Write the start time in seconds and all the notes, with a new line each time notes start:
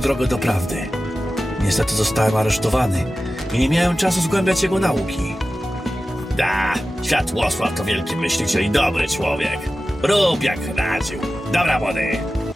Already playing: G#1 G#3 B3 E4 G#4
0.04 E4 D#5, kick, closed hi-hat
0.15 D#4
0.26 kick, closed hi-hat
0.37 E4
0.48 D#4, snare, closed hi-hat
0.60 B3
0.71 G#1 E4, closed hi-hat
0.82 D#4
0.93 G#1 B3 B4, closed hi-hat
1.05 E4
1.16 G#1 D#4, closed hi-hat
1.27 B3
1.38 G#1 E4 A4, snare, clap, closed hi-hat
1.49 D#4
1.60 A1 C#3 A3 B3 C#4 E4 A4, kick, open hi-hat
1.72 E4
1.83 C#4 C#5, kick, closed hi-hat
1.94 B3
2.05 E4 C#5, closed hi-hat
2.16 C#4
2.28 B3, snare, closed hi-hat
2.39 E4
2.50 A1 C#4 E5, kick, closed hi-hat
2.61 B3
2.72 B1 E3 F#3 B3 E4 F#4 E5, kick, closed hi-hat
2.84 E4
2.95 B1 B3, closed hi-hat
3.06 E5
3.17 B1 E4, clap
3.28 B3
3.40 G#1 E5, clap
3.51 E4, clap
3.62 A1 C#3 E3 A3 C#4 E4 A4 E5, kick
3.73 C#4
3.84 A1 E3 G#4, kick
3.95 E5
4.07 A1 C#4 A4, snare
4.18 E3
4.29 A1 E5
4.40 C#4
4.51 A1 E3 C#5
4.63 E5
4.74 A1 C#4
4.85 E3
4.96 A1 E5, snare
5.07 C#4
5.19 A1 E3, kick
5.30 E5
5.41 B1 D#3 F#3 B3 D#4 F#4 B4, kick, closed hi-hat
5.52 F#3
5.63 B1 F#5, closed hi-hat
5.75 D#4
5.86 B1 F#3 B4, snare, closed hi-hat
5.97 F#5
6.08 B1 D#4, closed hi-hat
6.19 F#3
6.31 B1 F#5, kick, closed hi-hat
6.42 D#4
6.53 B1 F#3, closed hi-hat
6.64 F#5
6.75 B1 D#4, snare, closed hi-hat
6.87 F#3
6.98 B1 F#5, closed hi-hat
7.09 D#4
7.20 E2 E3 G#3 B3 E4 G#4, kick, closed hi-hat
7.31 E4
7.42 E2 G#3 F#4, kick, closed hi-hat
7.54 G#4
7.65 E2 E4 G#4, snare, closed hi-hat
7.76 G#3
7.87 E2 G#4, closed hi-hat
7.99 E4
8.10 E2 G#3 B4, closed hi-hat
8.21 G#4
8.32 E2 E4, closed hi-hat
8.43 G#3
8.54 E2 G#4, snare, closed hi-hat
8.66 E4
8.77 E2 G#3, kick, closed hi-hat
8.88 G#4
8.99 D2 D3 F#3 A3 D4 F#4 A4, kick, closed hi-hat
9.10 F#3
9.22 D2 F#5, closed hi-hat
9.33 D4
9.44 D2 F#3 A4, snare, closed hi-hat
9.55 F#5
9.66 D2 D4, kick, closed hi-hat
9.78 F#3
9.89 D2 F#5, kick, closed hi-hat
10.00 D4
10.11 D2 F#3, closed hi-hat
10.22 F#5
10.33 D2 D4, snare, closed hi-hat
10.45 F#3
10.56 D2 F#5, closed hi-hat
10.67 D4
10.78 A1 C#3 E3 C#4 E4 A4 E5, kick, closed hi-hat
10.89 C#4
11.01 A1 E3 B4, kick, closed hi-hat
11.12 E5
11.23 A1 C#4 C#5, snare, closed hi-hat
11.34 E3
11.46 A1 E5, closed hi-hat
11.57 C#4
11.68 A1 E3 E5, closed hi-hat
11.79 E5
11.90 A1 C#4, closed hi-hat
12.02 E3
12.13 A1 E5, snare, closed hi-hat
12.24 C#4
12.35 A1 E3, kick, open hi-hat
12.46 E5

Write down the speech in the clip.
drogę do prawdy. Niestety zostałem aresztowany i nie miałem czasu zgłębiać jego nauki. Da, Światłosław to wielki myśliciel i dobry człowiek. Rób jak radził. Dobra, młody.